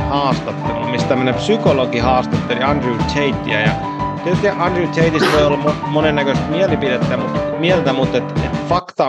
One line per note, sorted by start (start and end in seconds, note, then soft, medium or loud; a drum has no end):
0.00 0.14 D2 medium
0.00 0.12 G2 medium
0.00 0.12 D3 medium
0.00 0.14 G3 medium
0.00 0.13 B3 medium
0.00 0.13 D4 medium
0.00 0.12 G4 medium
0.00 0.29 B5 medium
0.13 0.29 G2 medium
0.13 0.29 D3 loud
0.13 0.30 G3 soft
0.13 0.30 B3 medium
0.13 0.30 D4 medium
0.13 0.30 G4 medium
0.13 0.25 D5 medium
0.13 0.25 G5 medium
0.13 0.25 B5 loud
0.13 snare soft
0.23 snare soft
0.30 0.47 E2 loud
0.30 0.45 G2 medium
0.30 0.47 G2 medium
0.30 0.48 D3 loud
0.30 0.46 E3 loud
0.30 0.47 G3 loud
0.30 0.47 B3 loud
0.30 0.47 D4 loud
0.30 0.46 G4 loud
0.30 0.42 D5 medium
0.30 0.42 G5 medium
0.30 0.42 B5 loud
0.30 kick medium
0.30 snare loud
0.30 hi-hat pedal medium
0.46 0.62 G2 medium
0.46 0.63 D3 medium
0.46 0.63 G3 medium
0.46 0.63 B3 medium
0.46 0.63 D4 medium
0.46 0.64 G4 medium
0.46 0.58 D5 medium
0.46 0.58 G5 medium
0.46 0.59 B5 loud
0.46 muted upright bass stroke soft
0.46 snare soft
0.57 0.63 A5 medium
0.57 snare soft
0.64 0.81 G2 medium
0.64 0.80 G2 medium
0.64 0.81 G2 medium
0.64 0.81 D3 medium
0.64 0.80 D3 medium
0.64 0.81 G3 medium
0.64 0.81 B3 medium
0.64 0.80 D4 medium
0.64 0.79 G4 medium
0.64 0.80 D5 medium
0.64 0.75 D5 loud
0.64 0.75 G5 medium
0.64 0.80 A#5 loud
0.64 0.76 B5 loud
0.64 kick loud
0.64 snare soft
0.80 0.97 G2 medium
0.80 0.97 D3 medium
0.80 0.97 G3 soft
0.80 0.97 B3 soft
0.80 0.97 D4 medium
0.80 0.98 G4 medium
0.80 0.97 D5 medium
0.80 0.92 D5 medium
0.80 0.92 G5 medium
0.80 0.98 A#5 medium
0.80 0.92 B5 medium
0.80 muted upright bass stroke soft
0.80 snare soft
0.97 1.15 G2 medium
0.97 1.13 G2 medium
0.97 1.14 A2 medium
0.97 1.15 D3 medium
0.97 1.14 E3 loud
0.97 1.15 G3 medium
0.97 1.15 B3 medium
0.97 1.14 D4 medium
0.97 1.14 G4 medium
0.97 1.11 B4 medium
0.97 1.09 D5 medium
0.97 1.12 G5 medium
0.97 1.09 G5 medium
0.97 1.09 B5 medium
0.97 kick medium
0.97 snare loud
0.97 hi-hat pedal medium
1.12 1.30 G2 medium
1.12 1.30 D3 medium
1.12 1.32 D4 medium
1.12 1.32 G4 medium
1.12 1.29 B4 medium
1.12 1.26 D5 medium
1.12 1.30 G5 medium
1.12 1.26 G5 medium
1.12 muted upright bass stroke medium
1.12 snare soft
1.17 1.31 G3 medium
1.17 1.32 B3 medium
1.17 1.26 B5 medium
1.31 1.47 G2 medium
1.31 1.48 B2 medium
1.31 1.47 D3 loud
1.31 1.49 G3 medium
1.31 1.49 B3 medium
1.31 1.48 D4 medium
1.31 1.48 G4 medium
1.31 1.47 D5 medium
1.31 1.42 D5 loud
1.31 1.48 F5 medium
1.31 1.43 G5 medium
1.31 1.43 B5 loud
1.31 kick loud
1.31 snare soft
1.48 1.64 G2 medium
1.48 1.64 D3 medium
1.48 1.66 G3 soft
1.48 1.66 B3 medium
1.48 1.66 D4 medium
1.48 1.66 G4 medium
1.48 1.64 D5 medium
1.48 1.59 D5 medium
1.48 1.65 F5 medium
1.48 1.60 G5 medium
1.48 1.60 B5 medium
1.48 muted upright bass stroke medium
1.48 snare soft
1.58 snare soft
1.65 1.80 G2 medium
1.65 1.82 G2 loud
1.65 1.83 G2 medium
1.65 1.83 D3 medium
1.65 1.81 E3 loud
1.65 1.83 G3 medium
1.65 1.83 B3 medium
1.65 1.82 D4 medium
1.65 1.97 F4 medium
1.65 1.81 G4 loud
1.65 2.63 D5 loud
1.65 1.76 D5 medium
1.65 1.76 G5 medium
1.65 1.77 B5 medium
1.65 kick medium
1.65 snare loud
1.65 hi-hat pedal medium
1.82 1.97 G2 medium
1.82 1.98 D3 medium
1.82 1.99 G3 soft
1.82 2.00 B3 medium
1.82 1.99 D4 soft
1.82 1.99 G4 medium
1.82 1.93 D5 medium
1.82 1.93 G5 medium
1.82 1.93 B5 medium
1.82 muted upright bass stroke medium
1.82 snare soft
1.91 snare soft
1.99 2.16 D2 medium
1.99 2.13 D3 medium
1.99 2.16 D3 medium
1.99 2.16 F#3 medium
1.99 2.14 A3 medium
1.99 2.16 C4 medium
1.99 2.15 D4 medium
1.99 2.14 A4 medium
1.99 2.10 D5 loud
1.99 2.10 F#5 medium
1.99 2.10 A5 loud
1.99 kick loud
1.99 snare soft
2.15 2.30 D3 medium
2.15 2.31 A3 medium
2.15 2.31 C4 soft
2.15 2.31 D4 medium
2.15 2.32 A4 medium
2.15 2.26 D5 medium
2.15 2.26 F#5 medium
2.15 2.26 A5 medium
2.15 muted upright bass stroke medium
2.15 snare soft
2.32 2.49 F#2 loud
2.32 2.49 D3 medium
2.32 2.47 D3 medium
2.32 2.49 F#3 medium
2.32 2.48 B3 loud
2.32 2.49 C4 medium
2.32 2.49 D4 medium
2.32 2.47 A4 loud
2.32 2.43 D5 medium
2.32 2.43 F#5 medium
2.32 2.43 A5 loud
2.32 kick medium
2.32 snare loud
2.32 hi-hat pedal medium
2.48 2.64 D3 medium
2.48 2.64 A3 medium
2.48 2.65 C4 medium
2.48 2.66 D4 medium
2.48 2.66 A4 medium
2.48 2.59 D5 medium
2.48 2.59 F#5 medium
2.48 2.60 A5 loud
2.48 snare soft
2.65 2.82 E2 medium
2.65 2.81 D3 medium
2.65 2.83 F#3 medium
2.65 2.81 A3 medium
2.65 2.83 C4 medium
2.65 2.82 D4 medium
2.65 2.81 A4 medium
2.65 2.76 D5 loud
2.65 2.76 F#5 loud
2.65 2.77 A5 loud
2.65 kick loud
2.65 snare soft
2.82 2.98 D3 medium
2.82 2.98 A3 medium
2.82 2.99 D4 medium
2.82 2.99 A4 medium
2.82 2.93 D5 medium
2.82 2.94 F#5 medium
2.82 2.94 A5 medium
2.82 2.99 B5 medium
2.82 muted upright bass stroke medium
2.82 snare soft
2.92 snare soft
2.99 3.16 D2 loud
2.99 3.14 D3 medium
2.99 3.16 D3 medium
2.99 3.16 F#3 medium
2.99 3.15 B3 medium
2.99 3.17 C4 medium
2.99 3.15 D4 loud
2.99 3.14 A4 medium
2.99 3.10 D5 medium
2.99 3.10 F#5 medium
2.99 3.16 A5 loud
2.99 3.10 A5 medium
2.99 kick medium
2.99 snare loud
2.99 hi-hat pedal medium
3.15 3.31 D3 medium
3.15 3.32 A3 loud
3.15 3.33 C4 soft
3.15 3.32 D4 medium
3.15 3.33 A4 medium
3.15 3.27 D5 medium
3.15 3.27 F#5 medium
3.15 3.27 A5 medium
3.15 3.49 B5 medium
3.15 muted upright bass stroke medium
3.15 snare soft
3.24 snare soft
3.32 3.50 G2 medium
3.32 3.48 G2 medium
3.32 3.50 D3 medium
3.32 3.48 D3 medium
3.32 3.50 G3 medium
3.32 3.49 B3 medium
3.32 3.48 D4 medium
3.32 3.48 G4 medium
3.32 3.43 D5 loud
3.32 3.43 G5 medium
3.32 3.43 B5 loud
3.32 kick loud
3.32 snare soft
3.49 3.65 G2 medium
3.49 3.65 D3 medium
3.49 3.65 G3 soft
3.49 3.66 B3 soft
3.49 3.66 D4 medium
3.49 3.66 G4 medium
3.49 3.60 D5 medium
3.49 3.60 G5 medium
3.49 3.66 A5 medium
3.49 3.60 B5 medium
3.49 muted upright bass stroke soft
3.49 snare soft
3.61 3.64 F#5 medium
3.65 3.83 A1 loud
3.65 3.82 G2 medium
3.65 3.83 G2 medium
3.65 3.84 D3 medium
3.65 3.82 E3 loud
3.65 3.83 G3 medium
3.65 3.83 B3 medium
3.65 3.82 D4 medium
3.65 3.82 G4 loud
3.65 3.77 D5 medium
3.65 3.83 G5 loud
3.65 3.77 G5 medium
3.65 3.77 B5 medium
3.65 kick medium
3.65 snare loud
3.65 hi-hat pedal medium
3.82 3.99 G2 medium
3.82 3.99 D3 medium
3.82 3.98 G3 soft
3.82 3.99 B3 medium
3.82 4.00 D4 medium
3.82 4.00 G4 medium
3.82 3.94 D5 medium
3.82 3.94 G5 medium
3.82 3.98 B5 loud
3.82 3.94 B5 medium
3.82 muted upright bass stroke medium
3.82 snare soft
3.99 4.16 G1 medium
3.99 4.15 G2 medium
3.99 4.16 D3 medium
3.99 4.16 G3 medium
3.99 4.15 B3 medium
3.99 4.15 D4 medium
3.99 4.14 G4 medium
3.99 4.10 D5 loud
3.99 4.10 G5 medium
3.99 4.97 B5 loud
3.99 4.11 B5 loud
3.99 kick loud
3.99 snare soft
4.15 4.32 G2 medium
4.15 4.33 D3 medium
4.15 4.32 G3 soft
4.15 4.32 B3 soft
4.15 4.32 D4 medium
4.15 4.33 G4 medium
4.15 4.27 D5 medium
4.15 4.27 G5 medium
4.15 4.27 B5 medium
4.15 snare soft
4.25 snare soft
4.33 4.49 F#1 loud
4.33 4.50 G2 medium
4.33 4.49 G2 medium
4.33 4.50 D3 medium
4.33 4.49 E3 loud
4.33 4.49 G3 medium
4.33 4.49 B3 medium
4.33 4.48 D4 loud
4.33 4.47 G4 loud
4.33 4.44 D5 medium
4.33 4.44 G5 medium
4.33 4.44 B5 medium
4.33 kick medium
4.33 snare loud
4.33 hi-hat pedal medium
4.48 4.66 G2 medium
4.48 4.66 D3 loud
4.48 4.65 G3 soft
4.48 4.64 B3 medium
4.48 4.65 D4 medium
4.48 4.65 G4 medium
4.48 4.60 D5 medium
4.48 4.61 G5 medium
4.48 4.61 B5 medium
4.48 muted upright bass stroke medium
4.48 snare soft
4.58 snare soft
4.65 4.82 G1 medium
4.65 4.83 G2 medium
4.65 4.82 G2 medium
4.65 4.83 D3 medium
4.65 4.82 G3 loud
4.65 4.82 B3 loud
4.65 4.81 D4 loud
4.65 4.81 G4 loud
4.65 4.77 D5 loud
4.65 4.77 G5 loud
4.65 4.77 B5 loud
4.65 kick loud
4.65 snare soft
4.82 4.99 G2 medium
4.82 4.99 D3 medium
4.82 4.98 G3 medium
4.82 4.98 B3 medium
4.82 4.99 D4 medium
4.82 4.99 G4 medium
4.82 4.93 D5 medium
4.82 4.94 G5 medium
4.82 4.94 B5 loud
4.82 muted upright bass stroke medium
4.82 snare soft
4.98 5.17 A1 loud
4.98 5.16 G2 loud
4.98 5.16 G2 medium
4.98 5.17 D3 loud
4.98 5.16 E3 loud
4.98 5.17 G3 loud
4.98 5.16 B3 loud
4.98 5.15 D4 loud
4.98 5.15 G4 loud
4.98 5.11 D5 medium
4.98 5.11 G5 medium
4.98 5.11 B5 loud
4.98 kick medium
4.98 snare loud
4.98 hi-hat pedal medium
5.15 5.32 G2 medium
5.15 5.33 D3 medium
5.15 5.32 G3 medium
5.15 5.33 B3 medium
5.15 5.34 D4 medium
5.15 5.33 G4 medium
5.15 5.27 D5 medium
5.15 5.28 G5 medium
5.15 5.28 B5 medium
5.15 5.49 D6 loud
5.15 muted upright bass stroke medium
5.15 snare soft
5.33 5.50 B1 medium
5.33 5.48 G2 medium
5.33 5.49 D3 loud
5.33 5.51 G3 medium
5.33 5.50 B3 medium
5.33 5.49 D4 medium
5.33 5.48 G4 medium
5.33 5.44 D5 loud
5.33 5.44 G5 medium
5.33 5.45 B5 loud
5.33 kick loud
5.33 snare soft
5.49 5.65 G2 medium
5.49 5.66 D3 medium
5.49 5.66 G3 soft
5.49 5.67 B3 medium
5.49 5.67 D4 medium
5.49 5.67 G4 medium
5.49 5.61 D5 medium
5.49 5.61 G5 medium
5.49 5.66 A#5 medium
5.49 5.61 B5 medium
5.49 snare soft
5.60 snare soft
5.67 5.83 C2 loud
5.67 5.82 G2 medium
5.67 5.84 G2 medium
5.67 5.84 D3 loud
5.67 5.83 E3 loud
5.67 5.84 G3 medium
5.67 5.83 B3 loud
5.67 5.83 D4 loud
5.67 5.82 G4 loud
5.67 5.78 D5 medium
5.67 5.78 G5 medium
5.67 5.78 B5 medium
5.67 5.84 D6 loud
5.67 kick medium
5.67 snare loud
5.67 hi-hat pedal medium
5.82 5.99 G2 medium
5.82 5.99 D3 loud
5.82 6.01 G3 soft
5.82 6.01 B3 medium
5.82 6.01 D4 medium
5.82 6.01 G4 medium
5.82 5.94 D5 medium
5.82 5.95 G5 medium
5.82 6.00 A#5 loud
5.82 5.95 B5 medium
5.82 muted upright bass stroke soft
5.82 snare soft
5.93 snare soft
6.00 6.17 D2 loud
6.00 6.16 D3 medium
6.00 6.18 D3 medium
6.00 6.18 F#3 medium
6.00 6.16 A3 medium
6.00 6.17 C4 medium
6.00 6.17 D4 medium
6.00 6.16 A4 medium
6.00 6.11 D5 loud
6.00 6.17 F5 medium
6.00 6.11 F#5 medium
6.00 6.12 A5 loud
6.00 kick loud
6.00 snare soft
6.17 6.32 D3 medium
6.17 6.33 A3 medium
6.17 6.33 C4 soft
6.17 6.34 D4 medium
6.17 6.34 A4 medium
6.17 6.28 D5 medium
6.17 6.28 F#5 medium
6.17 6.29 A5 medium
6.17 6.34 A#5 loud
6.17 muted upright bass stroke soft
6.17 snare soft
6.33 6.50 E2 loud
6.33 6.49 D3 medium
6.33 6.51 D3 medium
6.33 6.51 F#3 medium
6.33 6.50 B3 loud
6.33 6.51 C4 loud
6.33 6.50 D4 medium
6.33 6.49 A4 medium
6.33 6.45 D5 medium
6.33 6.51 F5 medium
6.33 6.45 F#5 medium
6.33 6.46 A5 medium
6.33 kick medium
6.33 snare loud
6.33 hi-hat pedal medium
6.50 6.66 D3 medium
6.50 6.67 A3 medium
6.50 6.67 C4 medium
6.50 6.67 D4 medium
6.50 6.68 A4 medium
6.50 6.61 D5 medium
6.50 6.68 D5 medium
6.50 6.61 F#5 medium
6.50 6.62 A5 medium
6.50 snare soft
6.67 6.84 F#2 loud
6.67 6.83 D3 medium
6.67 6.85 F#3 medium
6.67 6.83 A3 loud
6.67 6.85 C4 medium
6.67 6.84 D4 medium
6.67 6.83 A4 medium
6.67 6.78 D5 loud
6.67 6.85 F5 loud
6.67 6.78 F#5 medium
6.67 6.79 A5 loud
6.67 kick loud
6.67 snare soft
6.84 7.00 D3 medium
6.84 7.00 A3 medium
6.84 7.00 C4 soft
6.84 7.00 D4 medium
6.84 7.01 A4 medium
6.84 7.01 D5 medium
6.84 6.95 D5 medium
6.84 6.95 F#5 medium
6.84 6.96 A5 medium
6.84 muted upright bass stroke medium
6.84 snare soft
6.93 snare soft
7.00 7.18 A2 loud
7.00 7.18 D3 medium
7.00 7.16 D3 medium
7.00 7.18 F#3 medium
7.00 7.17 B3 medium
7.00 7.18 C4 medium
7.00 7.17 D4 loud
7.00 7.16 A4 loud
7.00 7.18 C#5 medium
7.00 7.12 D5 medium
7.00 7.12 F#5 medium
7.00 7.12 A5 medium
7.00 kick medium
7.00 snare loud
7.00 hi-hat pedal medium
7.17 7.34 D3 medium
7.17 7.34 A3 loud
7.17 7.34 C4 soft
7.17 7.34 D4 medium
7.17 7.35 A4 medium
7.17 7.35 C5 loud
7.17 7.29 D5 medium
7.17 7.29 F#5 medium
7.17 7.29 A5 medium
7.17 muted upright bass stroke medium
7.17 snare soft
7.26 snare soft
7.34 7.51 G2 medium
7.34 7.50 G2 medium
7.34 7.51 G2 loud
7.34 7.52 D3 medium
7.34 7.50 D3 medium
7.34 7.51 G3 medium
7.34 7.51 B3 medium
7.34 7.51 D4 medium
7.34 7.49 G4 medium
7.34 7.51 D5 loud
7.34 7.46 D5 loud
7.34 7.46 G5 loud
7.34 7.46 B5 loud
7.34 kick loud
7.34 snare medium
7.51 7.67 G2 medium
7.51 7.68 D3 medium
7.51 7.67 G3 soft
7.51 7.67 B3 medium
7.51 7.67 D4 medium
7.51 7.68 G4 medium
7.51 7.69 A#4 loud
7.51 7.62 D5 medium
7.51 7.63 G5 medium
7.51 7.63 B5 medium
7.51 muted upright bass stroke soft
7.68 7.85 F#2 loud
7.68 7.85 G2 medium
7.68 7.84 G2 loud
7.68 7.85 D3 medium
7.68 7.84 E3 loud
7.68 7.84 G3 loud
7.68 7.84 B3 medium
7.68 7.83 D4 medium
7.68 7.82 G4 medium
7.68 8.63 B4 loud
7.68 7.80 D5 medium
7.68 7.80 G5 medium
7.68 7.80 B5 medium
7.68 kick medium
7.68 snare medium
7.68 hi-hat pedal medium
7.83 8.01 G2 medium
7.83 8.01 D3 medium
7.83 8.00 G3 medium
7.83 8.00 B3 medium
7.83 8.01 D4 medium
7.83 8.01 G4 medium
7.83 7.96 D5 medium
7.83 7.96 G5 medium
7.83 muted upright bass stroke medium
7.83 snare medium
7.88 7.97 B5 medium
8.01 8.17 G2 medium
8.01 8.18 D3 medium
8.01 8.19 G3 medium
8.01 8.18 B3 medium
8.01 8.18 D4 medium
8.01 8.17 G4 medium
8.01 8.13 D5 loud
8.01 8.13 G5 medium
8.01 8.13 B5 loud
8.01 kick loud
8.01 snare medium
8.18 8.34 G2 medium
8.18 8.34 D3 medium
8.18 8.35 G3 medium
8.18 8.35 B3 medium
8.18 8.35 D4 medium
8.18 8.35 G4 medium
8.18 8.29 D5 loud
8.18 8.30 G5 medium
8.18 8.30 B5 loud
8.18 muted upright bass stroke soft
8.35 8.52 D2 loud
8.35 8.51 G2 medium
8.35 8.52 G2 loud
8.35 8.52 D3 loud
8.35 8.51 E3 loud
8.35 8.53 G3 loud
8.35 8.52 B3 loud
8.35 8.51 D4 loud
8.35 8.51 G4 loud
8.35 8.46 D5 medium
8.35 8.46 G5 medium
8.35 8.47 B5 medium
8.35 kick medium
8.35 snare loud
8.35 hi-hat pedal medium
8.52 8.68 G2 medium
8.52 8.68 D3 medium
8.52 8.68 G3 medium
8.52 8.69 B3 medium
8.52 8.69 D4 medium
8.52 8.69 G4 medium
8.52 8.63 D5 medium
8.52 8.63 G5 medium
8.52 8.63 B5 loud
8.52 snare loud
8.69 8.79 G2 medium
8.69 8.79 D3 medium
8.69 8.79 G3 medium
8.69 8.79 B3 medium
8.69 8.79 D4 medium
8.69 8.79 G4 medium
8.69 8.79 D5 loud
8.69 8.79 G5 loud
8.69 8.79 B5 loud
8.69 kick loud
8.69 snare soft